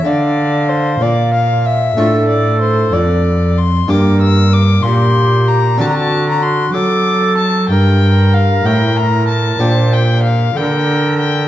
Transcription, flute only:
X:1
M:12/8
L:1/8
Q:3/8=63
K:Dm
V:1 name="Flute"
f6 A4- A z | B3 G3 ^F3 A3 | B6 c2 z B3 |]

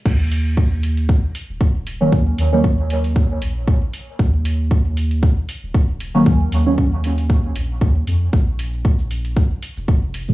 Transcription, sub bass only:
X:1
M:4/4
L:1/16
Q:"Swing 16ths" 1/4=116
K:Ebm
V:1 name="Sub bass" clef=bass
E,,8- E,, z2 E,,,4- E,,, | E,,2 E,,8 B,,,4 z2 | E,,8- E,, z2 E,,,4- E,,, | E,,2 E,,8 B,,,2 E,,2 F,,2 |
B,,,8- B,,, z2 F,,,4- F,,, |]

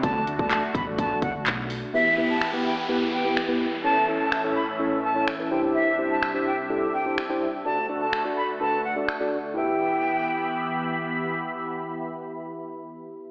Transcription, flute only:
X:1
M:4/4
L:1/16
Q:1/4=126
K:Em
V:1 name="Flute"
a2 z a2 z b z a2 f z4 z | e2 z a2 z g z3 g2 z4 | a2 z a2 z b z3 a2 z2 g z | e2 z a2 z g z3 g2 z4 |
a2 z a2 z b z a2 f z4 z | g12 z4 | z16 |]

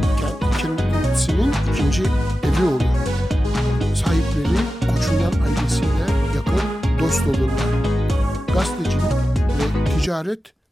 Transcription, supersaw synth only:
X:1
M:4/4
L:1/16
Q:1/4=119
K:G#dor
V:1 name="Supersaw synth"
[Cc]2 z [B,B] [B,B] z2 [Dd] [Cc] z2 [B,B] z2 [G,G] z | [B,B]2 z [G,G] [G,G] z2 [Cc] [B,B] z2 [G,G]2 z3 | [Cc]2 z [A,A] [A,A] z2 [Dd] [Cc] z2 [A,A] z2 [G,G] z | [A,A]2 z [G,G] [G,G] z2 [Cc] [A,A] z2 [G,G]2 z3 |
[Cc]2 z [B,B] [B,B] z2 [Dd] [Cc] z2 [B,B] z2 [G,G] z |]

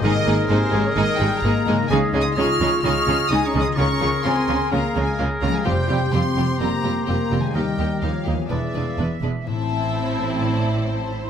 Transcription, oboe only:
X:1
M:4/4
L:1/8
Q:1/4=127
K:Fm
V:1 name="Oboe"
B8 | e2 e2 e2 e2 | B4 B4 | c2 c6 |
B3 z =d3 z | [K:Am] z8 |]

